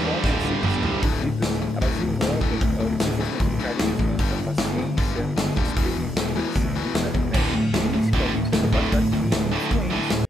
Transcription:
Already playing: E2
0.03 G2 D3 G3
0.23 D1 G2 D3 G3, kick, snare
0.44 high tom
0.62 G1 G2 D3 G3, mid tom
0.82 C2 G2 D3 G3, floor tom
1.02 D1 D2 A2 D3, kick, open hi-hat
1.23 D2 A2
1.42 D1 D2 A2, snare, open hi-hat
1.62 D2 A2
1.81 D1 D2 A2 D3, kick, open hi-hat
2.01 D1 D2 A2
2.21 D1 D2 A2, snare, open hi-hat
2.41 D1 D2 A2 D3, kick
2.61 D1 D2 A2, kick, open hi-hat
2.80 D1 D2 A2
3.00 D1 D2 A2, snare, open hi-hat
3.20 D2 A2 D3
3.40 B1 D2 A2, kick, open hi-hat
3.59 D2 A2 D3
3.79 D1 D2 A2, snare, open hi-hat
3.99 A1 D2 A2, kick
4.19 G1 G2 D3 G3, kick, open hi-hat
4.39 G2 D3
4.58 G1 G2 D3, snare, open hi-hat
4.78 G2 D3
4.97 G1 G2 D3 G3, kick, open hi-hat
5.17 G1 G2 D3
5.36 G1 G2 D3, snare, open hi-hat
5.56 D#1 G2 D3 G3, kick
5.77 E1 E2 B2 E3, kick, open hi-hat
5.96 E1 E2 B2
6.15 E1 E2 B2, snare, open hi-hat
6.36 E2 B2 E3
6.56 D2 E2 B2, kick, open hi-hat
6.75 E2 B2 E3
6.94 E1 E2 B2, snare, open hi-hat
7.14 E1 E2 B2, kick
7.34 D1 D2 A2 D3, kick, crash
7.54 D2 A2
7.73 D1 D2 A2, snare, open hi-hat
7.94 D2 A2
8.13 D1 D2 A2 D3, kick, open hi-hat
8.33 D1 D2 A2
8.53 D1 D2 A2, snare, open hi-hat
8.72 D1 D2 A2 D3, kick
8.92 D1 D2 A2, kick, open hi-hat
9.11 D1 D2 A2
9.31 D1 D2 A2, snare, open hi-hat
9.52 D2 A2 D3
9.71 B1 D2 A2, kick, open hi-hat
9.91 D2 A2 D3
10.10 D1 D2 A2, snare, open hi-hat

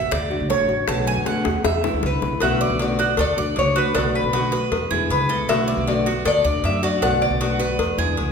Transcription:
Already playing: A1 A3 B3 F#4 E5
0.11 D2 D5, muted nylon-string guitar stroke, high bongo
0.30 A3 D4 F#4, high bongo
0.40 C#2
0.49 D3 A3 D4 F#4 C#5, high bongo, low bongo
0.60 A1
0.68 A3 D4 F#4, high bongo
0.87 B1 B2 D3 A3 B3 F#4 A5, high bongo
1.07 G#5, high bongo
1.17 F#2
1.26 B2 D3 A3 B3 F#4 F#5, high bongo
1.45 D#2 A3 B3 F#4, high bongo
1.64 E2 E5, muted nylon-string guitar stroke, high bongo
1.84 D3 G#3 B3 E4, low bongo
1.94 D2
2.03 C#2 D3 G#3 B3 E4 B4, low bongo
2.22 B1 G#3 B3 E4, low bongo
2.40 B1 B2 D3 A3 B3 F#4 E5, cowbell
2.61 D5
2.70 B1
2.79 B2 D3 A3 B3 F#4 D5, cowbell
2.99 A3 B3 F#4, cowbell
3.17 D2 A4 D5, muted nylon-string guitar stroke, cowbell
3.37 D2 A3 D4 F#4 D5
3.56 C#2 D3 A3 D4 F#4 C#5, cowbell
3.76 A3 D4 F#4 B4, cowbell
3.95 B1 B2 D3 A3 B3 D4 F#4 A4, cowbell
4.15 B4
4.24 B1
4.33 B2 D3 A3 B3 F#4, cowbell
4.52 A3 B3 F#4 B4, cowbell
4.71 E2, muted nylon-string guitar stroke, cowbell
4.91 E2 D3 G#3 B3 E4 G#4
5.10 C#2 D3 G#3 B3 B4, cowbell
5.29 G#3 B3 E4 A4, cowbell
5.48 B1 B2 D3 A3 B3 F#4 E5, cowbell
5.68 D5
5.77 B1
5.86 B2 D3 A3 B3 F#4 D5, cowbell
6.06 A3 B3 F#4, cowbell
6.25 D2 A4 D5, muted nylon-string guitar stroke, cowbell
6.44 D2 A3 D4 F#4 D5
6.63 F#2 D3 A3 D4 F#4 E5, cowbell
6.82 A3 D4 F#4 D5, cowbell
7.01 B1 B2 D3 A3 B3 D4 F#4 F#5, cowbell
7.22 D5
7.31 B1
7.40 B2 D3 A3 B3 F#4, cowbell
7.59 A3 B3 F#4 B4, cowbell
7.79 E2, muted nylon-string guitar stroke, cowbell
7.98 E2 D3 G#3 B3 E4 G#4
8.17 C#2 D3 G#3 B3 E4, cowbell

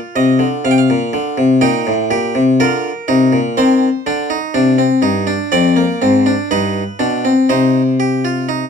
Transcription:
Already playing: F4
0.16 C3 D#5
0.39 D3
0.65 C3 F5
0.71 G5
0.78 F5
0.90 A#2
1.13 D3
1.38 C3
1.61 A#2 D#4 G5
1.87 A2
2.11 A#2 G4
2.35 C3
2.60 D3 F4 A#4
3.08 C3 D#4
3.33 A#2
3.57 D#3 C4 C5
4.06 D3 D4
4.30 D#4
4.54 C3 D4
4.78 C4
5.02 G2 D#4
5.27 D4
5.52 F2 C4 D5
5.76 A#3
6.02 G#2 C4
6.26 D4
6.51 G2 D#4 B4
6.99 B2 D4
7.25 C4
7.49 C3 D#4 C5
8.00 G4
8.25 F4
8.49 D#4

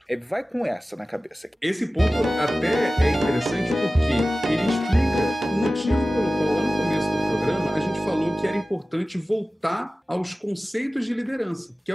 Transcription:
1.99 G#1 B3 D#5, davul low
2.13 D4 F5
2.23 B3 D#4 G#4 B4 F#5, davul high
2.48 D#2 B3 D#5, davul high
2.63 D4 F5
2.73 B3 D#4 G#4 B4 F#5, davul high
2.87 davul high
2.97 G#1 D#4, davul low
3.02 G#5
3.12 D4 F5
3.22 B3 D#4 G#4 B4, davul high
3.36 B3
3.41 D#5
3.46 A#1 B3, davul high
3.51 D5
3.70 B3 D#4 G#4 B4, davul high
3.74 B3 D#5
3.85 davul high
3.95 D#2 A#3 D#5, davul low
4.10 D4 F5
4.17 A#3 D#4 F#4 A#4, davul high
4.23 F#5
4.43 A#1 A#3 D#5, davul high
4.56 D4 F5
4.66 A#3 D#4 F#4 A#4 F#5, davul high
4.80 D#4 F#5, davul high
4.92 G#1 D#4 G#5, davul low
5.07 davul high
5.14 B3 D#4 G#4 B4, davul high
5.31 davul high
5.41 D#2, davul high
5.55 davul high
5.62 B3 D#4 G#4 B4
5.66 davul high
5.80 davul high
5.84 B3 D#4
5.89 G#1 D#4 G#4 B4 G#5, davul low

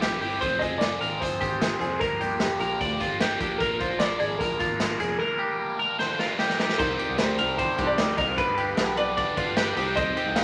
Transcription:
Already playing: A#1 E5
0.01 G3 C4 E4 G4, snare, closed hi-hat
0.20 G1 C4 E4 G4, open hi-hat
0.39 F1 F3 C4 F4 G#4 C5, kick, closed hi-hat, tambourine
0.59 F4 G#4 D#5, kick, closed hi-hat, tambourine
0.63 C4
0.71 F1
0.78 F3 C4 D5, snare, closed hi-hat, tambourine
0.83 F4 G#4
1.01 G#1 C4 F4 G#4 A#4, closed hi-hat, tambourine
1.19 G1 F3 C4 F4 C5, kick, closed hi-hat
1.23 G#4
1.40 G#1 C4 F4 G4 G#4, kick, closed hi-hat, tambourine
1.59 F3 C4 F4 G#4, snare, closed hi-hat, tambourine
1.79 F1 F4 G#4 C5, closed hi-hat, tambourine
1.84 C4
1.99 G1 G2 D3 F3 A#3 D4 G4 A#4, kick, closed hi-hat, tambourine
2.20 G1 F3 A#3 D4 G4, closed hi-hat, tambourine
2.39 F1 F3 A#3 D4 G4, snare, closed hi-hat, tambourine
2.43 G4
2.60 A#1 A#3 D4 G4 A#4, closed hi-hat, tambourine
2.64 F3
2.80 D2 G2 D3 F3 A#3 D4 G4 D5, kick, closed hi-hat
3.00 G1 F3 A#3 D4 F4 G4, kick, closed hi-hat, tambourine
3.20 F3 A#3 D4 G4, snare, closed hi-hat, tambourine
3.40 A#1 F3 A#3 D4 G4 A#4, kick, closed hi-hat, tambourine
3.58 A#2 D3 F3 A#3 A#4, kick, closed hi-hat, tambourine
3.62 D4 A#4
3.78 D4 F4 A#4 C5, kick, closed hi-hat, tambourine
3.82 F3 A#3
3.90 A#1
3.99 F3 A#3 D4 A#4 D5, snare, closed hi-hat, tambourine
4.19 G#1 F3 A#3 D4 G#4 A#4 D5, closed hi-hat
4.38 A#1 A#2 D3 F3 A#3 D4 A#4, kick, closed hi-hat, tambourine
4.59 G#1 F3 A#3 D4 F4 A#4, kick, closed hi-hat, tambourine
4.79 F3 A#3 D4 A#4, snare, closed hi-hat, tambourine
4.99 F1 F3 A#3 D4 G#4 A#4, closed hi-hat, tambourine
5.18 G2 D3 G3 A#3 D4 A#4
5.39 G3 A#3 D4 G4 A#4
5.58 G3 A#3 D4 A#4
5.79 G3 A#3 D4 A#4
5.99 G2 D3 G3 A#3 D4 A#4 C5, snare
6.18 G3 A#3 D4 F4 A#4, snare
6.38 G3 A#3 D4 G4 A#4, snare
6.50 snare
6.58 G3 A#3 D4 G4 A#4, snare
6.69 snare
6.77 C2 C3 D#3 G3 C4 D4 D#4 G4 A#4 C5 D5, kick, crash, tambourine
6.98 G3 C4 D4 D#4 G4 C5 D5, ride, tambourine
7.09 C2
7.17 D2 G3 C4 D4 D#4 G4 C5 D5, snare, ride, tambourine
7.37 C2 G3 C4 D4 D#4 G4 A#4 C5 D5, ride, tambourine
7.57 C3 D#3 G3 C4 D4 D#4 G4 C5 D5, kick, ride, tambourine
7.77 C2 G3 C4 D4 D#4 G4 C5 D5, kick, ride, tambourine
7.87 D5
7.98 D2 G3 C4 D4 D#4 G4 C5 D#5, snare, ride, tambourine
8.17 C2 G3 C4 D4 D#4 G4 A#4 C5 D#5 F5, kick, open hi-hat, ride, tambourine
8.30 C5
8.37 G1 G2 D3 G3 B3 D4 G4 B4 D5, kick, hi-hat pedal, ride, tambourine
8.57 G3 B3 D4 G4 B4 F5, ride, tambourine
8.76 B1 G3 B3 D4 G4 B4 F5, snare, ride, tambourine
8.97 B1 G3 B3 D4 G4 B4 D5 F5, ride, tambourine
9.17 G2 D3 G3 B3 D4 G4 B4 D5, kick, ride
9.36 G1 G3 B3 D4 F4 G4 B4 D5, kick, ride, tambourine
9.56 G3 B3 D4 G4 B4 D5, snare, ride, tambourine
9.77 C2 G3 C4 D4 D#4 G4 C5 D5, open hi-hat, ride, tambourine
9.96 C3 D#3 G3 C4 D4 G4 C5 D#5, kick, hi-hat pedal, ride, tambourine
10.15 G3 C4 D4 D#4 G4 C5 D5, ride, tambourine
10.26 C2 G5
10.35 C2 G3 C4 D4 D#4 G4 C5 F5, snare, ride, tambourine

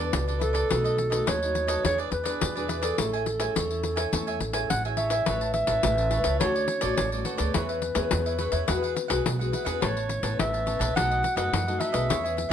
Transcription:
Already playing: E3 B3 A4 B4 D5
0.00 D4 A4
0.13 C#2 B2, pandeiro
0.27 B3 D4 A4 B4 D5, pandeiro
0.39 E4 A4 B4 D5, pandeiro
0.53 A4 B4 D5, pandeiro
0.68 B1 B2 F#3 A3 D#4 A4 B4 D#5, pandeiro
0.84 A4 B4 D#5, pandeiro
0.97 muted cavaquinho stroke, pandeiro
1.10 F#3 A3 D#4 A4 B4 D#5, pandeiro
1.26 D#2 F#2 D#4 A4 B4 C#5 D#5, pandeiro
1.43 F#3 A3 D#4, pandeiro
1.55 pandeiro
1.67 A4 B4 D#5, pandeiro
1.83 E2 E3 B3 D4 E4 G#4 B4 C#5 D5, pandeiro
1.98 G#4 B4 D5, pandeiro
2.11 E2 B4, muted cavaquinho stroke, pandeiro
2.24 B3 D4 G#4 B4 D5, pandeiro
2.41 E2 B2, pandeiro
2.55 B3 D4 G#4 B4 D5, pandeiro
2.68 E4 G#4 B4 D5, pandeiro
2.82 G#4 A4 B4 D5, pandeiro
2.98 A1 A3 C#4 E4 G#4 A4 E5, pandeiro
3.13 C#5 E5 G#5, pandeiro
3.26 muted cavaquinho stroke, pandeiro
3.39 C#4 E4 G#4 C#5 E5 G#5, pandeiro
3.55 E2 E3 A4 C#5 E5 G#5, pandeiro
3.70 C#4 E4, pandeiro
3.83 pandeiro
3.96 C#5 E5 G#5, pandeiro
4.12 E2 A3 C#4 E4 A4 C#5 E5 G#5, pandeiro
4.27 C#5 E5 G#5, pandeiro
4.40 A1, muted cavaquinho stroke, pandeiro
4.53 C#4 E4 G#4 C#5 E5 G#5, pandeiro
4.70 A1 E3 F#5, pandeiro
4.85 C#4 E4 G#4 C#5 E5 G#5, pandeiro
4.97 A4 C#5 E5 G#5, pandeiro
5.10 C#5 E5 G#5, pandeiro
5.26 A1 A3 C#4 E4 A4 B4 C#5 A5, pandeiro
5.41 B4 C#5 A5, pandeiro
5.54 E5, muted cavaquinho stroke, pandeiro
5.67 A1 C#4 E4 B4 C#5 A5, pandeiro
5.83 A1 E3, pandeiro
5.98 B4 C#5 A5, pandeiro
6.11 C#4 E4 A4 B4 C#5 A5, pandeiro
6.24 C#2 B4 C#5 A5, pandeiro
6.40 D2 D3 A3 C#4 F#4 A4 C#5 D5, pandeiro
6.55 A4 C#5 D5, pandeiro
6.68 muted cavaquinho stroke, pandeiro
6.81 A1 A3 C#4 F#4 A4 C#5 D5, pandeiro
6.97 A1 A2 C#5, pandeiro
7.12 A3 C#4 F#4 A4 C#5 D5, pandeiro
7.25 F#4 A4 B4 C#5 D5, pandeiro
7.37 D2 B3 C#4 G#4 A4 C#5 D5, pandeiro
7.54 E2 E3 E4 B4 C#5 E5, pandeiro
7.69 B4 C#5 E5, pandeiro
7.82 muted cavaquinho stroke, pandeiro
7.95 E2 B3 C#4 G#4 B4 C#5 E5, pandeiro
8.11 E2, pandeiro
8.26 B4 C#5 E5, pandeiro
8.39 B3 C#4 E4 G#4 B4 C#5 E5, pandeiro
8.52 E2 B4 C#5 E5, pandeiro
8.68 E2 E3 G#3 B3 E4 F#4 G#4 B4 F#5, pandeiro
8.83 G#4 B4 F#5, pandeiro
8.96 muted cavaquinho stroke, pandeiro
9.08 B1 G#3 B3 F#4 G#4 B4 F#5, pandeiro
9.25 B1 B2, pandeiro
9.39 G#3 B3 F#4 G#4 B4 F#5, pandeiro
9.52 E4 G#4 B4 F#5, pandeiro
9.65 E2 E3 B3 C#4 G#4 B4 F#5, pandeiro
9.81 A1 A2 A4 B4 C#5 A5, pandeiro
9.97 B4 C#5 A5, pandeiro
10.09 muted cavaquinho stroke, pandeiro
10.22 A1 E3 B3 C#4 B4 C#5 A5, pandeiro
10.39 A1 E3 E5, pandeiro
10.53 B4 C#5 A5, pandeiro
10.66 E3 B3 C#4 A4 B4 C#5 A5, pandeiro
10.79 A#1 B4 C#5 A5, pandeiro
10.95 B1 B2 F#3 A3 D#4 A4 B4 D#5 F#5, pandeiro
11.10 A4 B4 D#5, pandeiro
11.23 muted cavaquinho stroke, pandeiro
11.36 F#2 F#3 A3 D#4 A4 B4 D#5 F#5, pandeiro
11.53 F#2, pandeiro
11.67 F#3 A3 D#4 A4 B4 D#5, pandeiro
11.80 D#4 A4 B4 D#5 E5, pandeiro
11.92 B1 B3 C#4 G#4 A4 B4 D#5, pandeiro
12.09 E2 E3 E4 G#4 C#5 E5, pandeiro
12.23 G#4 C#5 E5, pandeiro
12.37 muted cavaquinho stroke, pandeiro
12.49 C#5 E5

